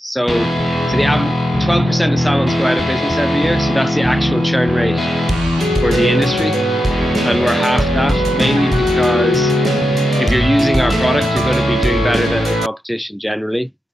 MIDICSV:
0, 0, Header, 1, 5, 480
1, 0, Start_track
1, 0, Key_signature, 4, "major"
1, 0, Tempo, 623701
1, 222, Time_signature, 4, 2, 24, 8
1, 9743, End_track
2, 0, Start_track
2, 0, Title_t, "Analog synth lead"
2, 0, Program_c, 0, 81
2, 4315, Note_on_c, 0, 68, 75
2, 4557, Note_on_c, 0, 71, 77
2, 4569, Note_off_c, 0, 68, 0
2, 4796, Note_on_c, 0, 73, 83
2, 4807, Note_off_c, 0, 71, 0
2, 5034, Note_on_c, 0, 71, 93
2, 5045, Note_off_c, 0, 73, 0
2, 5386, Note_off_c, 0, 71, 0
2, 5390, Note_on_c, 0, 73, 106
2, 5744, Note_on_c, 0, 74, 101
2, 5755, Note_off_c, 0, 73, 0
2, 5988, Note_on_c, 0, 73, 91
2, 6000, Note_off_c, 0, 74, 0
2, 6235, Note_on_c, 0, 71, 98
2, 6246, Note_off_c, 0, 73, 0
2, 6472, Note_off_c, 0, 71, 0
2, 6479, Note_on_c, 0, 68, 88
2, 6592, Note_on_c, 0, 66, 93
2, 6604, Note_off_c, 0, 68, 0
2, 6711, Note_off_c, 0, 66, 0
2, 6718, Note_on_c, 0, 66, 86
2, 7435, Note_on_c, 0, 73, 100
2, 7446, Note_off_c, 0, 66, 0
2, 7787, Note_off_c, 0, 73, 0
2, 7791, Note_on_c, 0, 74, 103
2, 7910, Note_on_c, 0, 76, 116
2, 7922, Note_off_c, 0, 74, 0
2, 8376, Note_off_c, 0, 76, 0
2, 8381, Note_on_c, 0, 76, 101
2, 8744, Note_on_c, 0, 74, 101
2, 8755, Note_off_c, 0, 76, 0
2, 8863, Note_on_c, 0, 73, 102
2, 8875, Note_off_c, 0, 74, 0
2, 9587, Note_on_c, 0, 71, 91
2, 9599, Note_off_c, 0, 73, 0
2, 9743, Note_off_c, 0, 71, 0
2, 9743, End_track
3, 0, Start_track
3, 0, Title_t, "Overdriven electric guitar"
3, 0, Program_c, 1, 29
3, 215, Note_on_c, 1, 40, 80
3, 218, Note_on_c, 1, 47, 72
3, 219, Note_on_c, 1, 52, 76
3, 223, Note_on_c, 1, 56, 76
3, 230, Note_on_c, 1, 59, 83
3, 230, Note_on_c, 1, 64, 92
3, 1893, Note_off_c, 1, 47, 0
3, 1895, Note_off_c, 1, 59, 0
3, 1898, Note_off_c, 1, 64, 0
3, 1898, Note_on_c, 1, 59, 68
3, 1901, Note_on_c, 1, 64, 85
3, 1903, Note_off_c, 1, 56, 0
3, 1905, Note_off_c, 1, 52, 0
3, 1906, Note_on_c, 1, 56, 66
3, 1908, Note_on_c, 1, 52, 70
3, 1910, Note_off_c, 1, 40, 0
3, 1912, Note_on_c, 1, 47, 62
3, 1913, Note_on_c, 1, 40, 65
3, 2127, Note_off_c, 1, 47, 0
3, 2131, Note_off_c, 1, 40, 0
3, 2134, Note_on_c, 1, 40, 74
3, 2137, Note_on_c, 1, 47, 70
3, 2140, Note_off_c, 1, 52, 0
3, 2142, Note_off_c, 1, 56, 0
3, 2143, Note_on_c, 1, 52, 89
3, 2145, Note_off_c, 1, 59, 0
3, 2145, Note_on_c, 1, 56, 82
3, 2147, Note_off_c, 1, 64, 0
3, 2148, Note_on_c, 1, 59, 87
3, 2150, Note_on_c, 1, 64, 97
3, 3811, Note_off_c, 1, 40, 0
3, 3812, Note_off_c, 1, 47, 0
3, 3815, Note_off_c, 1, 52, 0
3, 3816, Note_off_c, 1, 56, 0
3, 3818, Note_off_c, 1, 59, 0
3, 3819, Note_off_c, 1, 64, 0
3, 3830, Note_on_c, 1, 64, 76
3, 3833, Note_on_c, 1, 59, 77
3, 3838, Note_on_c, 1, 56, 75
3, 3840, Note_on_c, 1, 52, 75
3, 3844, Note_on_c, 1, 47, 56
3, 3846, Note_on_c, 1, 40, 66
3, 4057, Note_off_c, 1, 64, 0
3, 4059, Note_off_c, 1, 59, 0
3, 4060, Note_off_c, 1, 40, 0
3, 4061, Note_off_c, 1, 56, 0
3, 4063, Note_off_c, 1, 52, 0
3, 4064, Note_off_c, 1, 47, 0
3, 4069, Note_on_c, 1, 40, 62
3, 4301, Note_on_c, 1, 54, 64
3, 4547, Note_on_c, 1, 56, 64
3, 4786, Note_on_c, 1, 66, 69
3, 5032, Note_on_c, 1, 59, 69
3, 5265, Note_off_c, 1, 56, 0
3, 5271, Note_off_c, 1, 40, 0
3, 5274, Note_on_c, 1, 56, 66
3, 5503, Note_off_c, 1, 59, 0
3, 5506, Note_off_c, 1, 54, 0
3, 5512, Note_on_c, 1, 59, 68
3, 5738, Note_off_c, 1, 56, 0
3, 5747, Note_on_c, 1, 56, 69
3, 5988, Note_off_c, 1, 66, 0
3, 5990, Note_on_c, 1, 40, 70
3, 6234, Note_on_c, 1, 54, 66
3, 6464, Note_off_c, 1, 56, 0
3, 6473, Note_on_c, 1, 56, 70
3, 6710, Note_off_c, 1, 59, 0
3, 6711, Note_on_c, 1, 66, 74
3, 6953, Note_on_c, 1, 59, 65
3, 7185, Note_off_c, 1, 56, 0
3, 7188, Note_off_c, 1, 40, 0
3, 7195, Note_on_c, 1, 56, 60
3, 7420, Note_off_c, 1, 59, 0
3, 7429, Note_on_c, 1, 59, 65
3, 7430, Note_off_c, 1, 54, 0
3, 7657, Note_off_c, 1, 56, 0
3, 7666, Note_on_c, 1, 56, 63
3, 7906, Note_off_c, 1, 56, 0
3, 7907, Note_off_c, 1, 59, 0
3, 7907, Note_off_c, 1, 66, 0
3, 7909, Note_on_c, 1, 45, 72
3, 8150, Note_on_c, 1, 52, 62
3, 8390, Note_on_c, 1, 57, 67
3, 8626, Note_on_c, 1, 64, 70
3, 8860, Note_on_c, 1, 61, 77
3, 9088, Note_off_c, 1, 57, 0
3, 9097, Note_on_c, 1, 57, 65
3, 9104, Note_off_c, 1, 45, 0
3, 9335, Note_off_c, 1, 61, 0
3, 9339, Note_on_c, 1, 61, 64
3, 9572, Note_off_c, 1, 57, 0
3, 9581, Note_on_c, 1, 57, 60
3, 9743, Note_off_c, 1, 52, 0
3, 9743, Note_off_c, 1, 57, 0
3, 9743, Note_off_c, 1, 61, 0
3, 9743, Note_off_c, 1, 64, 0
3, 9743, End_track
4, 0, Start_track
4, 0, Title_t, "Fingered electric bass"
4, 0, Program_c, 2, 33
4, 219, Note_on_c, 2, 40, 83
4, 314, Note_off_c, 2, 40, 0
4, 457, Note_on_c, 2, 40, 78
4, 648, Note_off_c, 2, 40, 0
4, 700, Note_on_c, 2, 37, 73
4, 890, Note_off_c, 2, 37, 0
4, 1187, Note_on_c, 2, 37, 80
4, 1374, Note_off_c, 2, 37, 0
4, 1666, Note_on_c, 2, 40, 69
4, 2042, Note_off_c, 2, 40, 0
4, 2145, Note_on_c, 2, 40, 84
4, 2241, Note_off_c, 2, 40, 0
4, 2389, Note_on_c, 2, 40, 72
4, 2577, Note_off_c, 2, 40, 0
4, 2635, Note_on_c, 2, 37, 75
4, 2821, Note_off_c, 2, 37, 0
4, 3112, Note_on_c, 2, 37, 89
4, 3299, Note_off_c, 2, 37, 0
4, 3599, Note_on_c, 2, 40, 82
4, 3971, Note_off_c, 2, 40, 0
4, 4074, Note_on_c, 2, 40, 94
4, 4260, Note_off_c, 2, 40, 0
4, 4550, Note_on_c, 2, 35, 69
4, 4831, Note_off_c, 2, 35, 0
4, 4916, Note_on_c, 2, 44, 73
4, 5195, Note_off_c, 2, 44, 0
4, 5270, Note_on_c, 2, 40, 79
4, 5551, Note_off_c, 2, 40, 0
4, 5634, Note_on_c, 2, 40, 78
4, 5820, Note_off_c, 2, 40, 0
4, 5990, Note_on_c, 2, 40, 102
4, 6177, Note_off_c, 2, 40, 0
4, 6465, Note_on_c, 2, 35, 72
4, 6747, Note_off_c, 2, 35, 0
4, 6829, Note_on_c, 2, 40, 89
4, 7109, Note_off_c, 2, 40, 0
4, 7187, Note_on_c, 2, 49, 79
4, 7467, Note_off_c, 2, 49, 0
4, 7551, Note_on_c, 2, 49, 82
4, 7829, Note_off_c, 2, 49, 0
4, 7909, Note_on_c, 2, 33, 102
4, 8094, Note_off_c, 2, 33, 0
4, 8381, Note_on_c, 2, 40, 82
4, 8662, Note_off_c, 2, 40, 0
4, 8746, Note_on_c, 2, 37, 71
4, 9025, Note_off_c, 2, 37, 0
4, 9107, Note_on_c, 2, 33, 86
4, 9385, Note_off_c, 2, 33, 0
4, 9458, Note_on_c, 2, 33, 78
4, 9646, Note_off_c, 2, 33, 0
4, 9743, End_track
5, 0, Start_track
5, 0, Title_t, "Drums"
5, 4070, Note_on_c, 9, 49, 84
5, 4073, Note_on_c, 9, 36, 112
5, 4147, Note_off_c, 9, 49, 0
5, 4150, Note_off_c, 9, 36, 0
5, 4315, Note_on_c, 9, 42, 62
5, 4392, Note_off_c, 9, 42, 0
5, 4429, Note_on_c, 9, 42, 64
5, 4432, Note_on_c, 9, 36, 82
5, 4506, Note_off_c, 9, 42, 0
5, 4509, Note_off_c, 9, 36, 0
5, 4549, Note_on_c, 9, 42, 64
5, 4554, Note_on_c, 9, 38, 93
5, 4626, Note_off_c, 9, 42, 0
5, 4631, Note_off_c, 9, 38, 0
5, 4786, Note_on_c, 9, 42, 54
5, 4863, Note_off_c, 9, 42, 0
5, 4906, Note_on_c, 9, 42, 50
5, 4983, Note_off_c, 9, 42, 0
5, 5023, Note_on_c, 9, 42, 51
5, 5100, Note_off_c, 9, 42, 0
5, 5270, Note_on_c, 9, 36, 82
5, 5271, Note_on_c, 9, 42, 68
5, 5347, Note_off_c, 9, 36, 0
5, 5348, Note_off_c, 9, 42, 0
5, 5502, Note_on_c, 9, 42, 59
5, 5507, Note_on_c, 9, 38, 92
5, 5579, Note_off_c, 9, 42, 0
5, 5584, Note_off_c, 9, 38, 0
5, 5751, Note_on_c, 9, 42, 62
5, 5756, Note_on_c, 9, 38, 29
5, 5828, Note_off_c, 9, 42, 0
5, 5833, Note_off_c, 9, 38, 0
5, 5874, Note_on_c, 9, 42, 51
5, 5951, Note_off_c, 9, 42, 0
5, 5991, Note_on_c, 9, 36, 100
5, 5991, Note_on_c, 9, 42, 55
5, 6068, Note_off_c, 9, 36, 0
5, 6068, Note_off_c, 9, 42, 0
5, 6229, Note_on_c, 9, 36, 78
5, 6229, Note_on_c, 9, 42, 54
5, 6306, Note_off_c, 9, 36, 0
5, 6306, Note_off_c, 9, 42, 0
5, 6350, Note_on_c, 9, 42, 65
5, 6427, Note_off_c, 9, 42, 0
5, 6462, Note_on_c, 9, 42, 54
5, 6466, Note_on_c, 9, 38, 105
5, 6539, Note_off_c, 9, 42, 0
5, 6543, Note_off_c, 9, 38, 0
5, 6708, Note_on_c, 9, 36, 61
5, 6709, Note_on_c, 9, 42, 50
5, 6785, Note_off_c, 9, 36, 0
5, 6786, Note_off_c, 9, 42, 0
5, 6825, Note_on_c, 9, 42, 52
5, 6902, Note_off_c, 9, 42, 0
5, 6950, Note_on_c, 9, 42, 46
5, 7027, Note_off_c, 9, 42, 0
5, 7188, Note_on_c, 9, 42, 50
5, 7265, Note_off_c, 9, 42, 0
5, 7310, Note_on_c, 9, 42, 49
5, 7387, Note_off_c, 9, 42, 0
5, 7426, Note_on_c, 9, 42, 52
5, 7430, Note_on_c, 9, 38, 91
5, 7503, Note_off_c, 9, 42, 0
5, 7507, Note_off_c, 9, 38, 0
5, 7671, Note_on_c, 9, 42, 63
5, 7748, Note_off_c, 9, 42, 0
5, 7793, Note_on_c, 9, 42, 48
5, 7870, Note_off_c, 9, 42, 0
5, 7909, Note_on_c, 9, 36, 109
5, 7912, Note_on_c, 9, 42, 63
5, 7986, Note_off_c, 9, 36, 0
5, 7989, Note_off_c, 9, 42, 0
5, 8151, Note_on_c, 9, 42, 57
5, 8228, Note_off_c, 9, 42, 0
5, 8268, Note_on_c, 9, 36, 77
5, 8271, Note_on_c, 9, 42, 64
5, 8345, Note_off_c, 9, 36, 0
5, 8348, Note_off_c, 9, 42, 0
5, 8391, Note_on_c, 9, 42, 53
5, 8396, Note_on_c, 9, 38, 94
5, 8468, Note_off_c, 9, 42, 0
5, 8473, Note_off_c, 9, 38, 0
5, 8631, Note_on_c, 9, 42, 52
5, 8708, Note_off_c, 9, 42, 0
5, 8745, Note_on_c, 9, 42, 58
5, 8822, Note_off_c, 9, 42, 0
5, 8873, Note_on_c, 9, 42, 47
5, 8950, Note_off_c, 9, 42, 0
5, 9105, Note_on_c, 9, 36, 75
5, 9106, Note_on_c, 9, 42, 57
5, 9182, Note_off_c, 9, 36, 0
5, 9183, Note_off_c, 9, 42, 0
5, 9343, Note_on_c, 9, 42, 53
5, 9347, Note_on_c, 9, 38, 91
5, 9420, Note_off_c, 9, 42, 0
5, 9424, Note_off_c, 9, 38, 0
5, 9583, Note_on_c, 9, 42, 65
5, 9660, Note_off_c, 9, 42, 0
5, 9708, Note_on_c, 9, 42, 54
5, 9743, Note_off_c, 9, 42, 0
5, 9743, End_track
0, 0, End_of_file